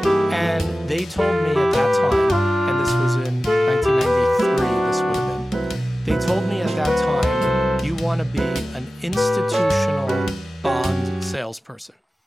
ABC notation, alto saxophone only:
X:1
M:4/4
L:1/8
Q:"Swing" 1/4=105
K:Dmix
V:1 name="Alto saxophone"
G z3 A G B G | =F3 z A G B G | F3 z4 z | B c2 z4 z |
B ^c2 z4 z |]